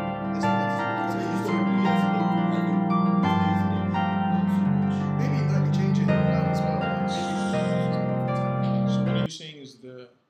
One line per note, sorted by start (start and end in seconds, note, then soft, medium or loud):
0.00 0.46 D2 medium
0.00 0.45 A2 medium
0.00 0.46 A3 soft
0.00 0.23 C4 medium
0.00 0.58 D4 medium
0.00 2.93 F4 medium
0.00 0.46 A4 medium
0.00 0.46 C5 medium
0.00 0.42 D5 medium
0.00 0.45 E5 medium
0.00 0.42 F5 medium
0.07 0.37 G3 soft
0.24 0.45 C4 medium
0.43 3.27 A#2 medium
0.43 4.33 D5 medium
0.43 0.78 F5 medium
0.43 1.02 A5 medium
0.59 0.95 D4 medium
0.78 1.08 E4 soft
0.78 1.84 F5 medium
0.78 1.84 G5 medium
0.78 1.83 A#5 medium
0.96 2.01 D4 medium
1.14 1.66 A#3 medium
1.32 2.71 G3 medium
1.48 1.78 F3 medium
1.48 1.76 C6 loud
1.67 2.54 A#3 medium
1.78 1.88 C6 medium
1.84 2.89 F3 medium
1.84 3.94 F5 medium
1.84 3.23 G5 medium
1.84 3.93 A#5 loud
2.02 2.36 D4 medium
2.19 2.49 E4 medium
2.19 3.22 C6 loud
2.37 3.58 D4 medium
2.55 3.05 A#3 medium
2.72 4.11 G3 medium
2.90 3.19 F3 soft
2.90 6.12 D6 medium
3.06 6.80 A#3 medium
3.23 6.11 G2 medium
3.23 3.94 G5 medium
3.23 6.12 A5 medium
3.23 7.13 C6 loud
3.41 3.75 C4 medium
3.59 3.89 D4 medium
3.76 4.81 C4 medium
3.93 4.46 A3 medium
3.93 6.80 F5 medium
3.93 7.85 G5 medium
3.93 7.84 A#5 medium
4.12 5.54 G3 medium
4.30 4.60 F3 soft
4.47 5.36 A3 medium
4.65 6.12 D3 medium
4.82 5.18 C4 medium
5.00 5.31 D4 medium
5.19 6.26 C4 medium
5.37 5.89 A3 medium
5.55 6.98 G3 medium
5.73 6.03 F3 soft
5.90 6.11 A3 medium
6.08 9.10 F2 medium
6.08 6.81 A#4 medium
6.08 6.81 C5 medium
6.08 7.52 D#5 loud
6.27 6.61 C4 medium
6.45 6.76 D4 medium
6.63 7.70 C4 medium
6.81 7.34 A#3 soft
6.81 7.53 A#4 medium
6.81 7.53 C5 medium
6.81 9.26 F5 medium
7.00 8.44 G3 medium
7.17 7.48 F3 soft
7.35 8.26 A#3 medium
7.53 9.10 C3 medium
7.53 9.26 A#4 medium
7.53 9.05 C5 medium
7.53 9.26 D#5 medium
7.72 8.07 C4 soft
7.91 8.23 D4 soft
8.09 9.26 C4 soft
8.27 8.85 A#3 medium
8.27 9.26 D5 medium
8.46 9.26 G3 soft
8.66 9.00 F3 soft
8.86 9.26 A#3 soft
9.06 9.26 C2 medium
9.06 9.26 F4 medium
9.06 9.26 G4 medium
9.06 9.26 C5 medium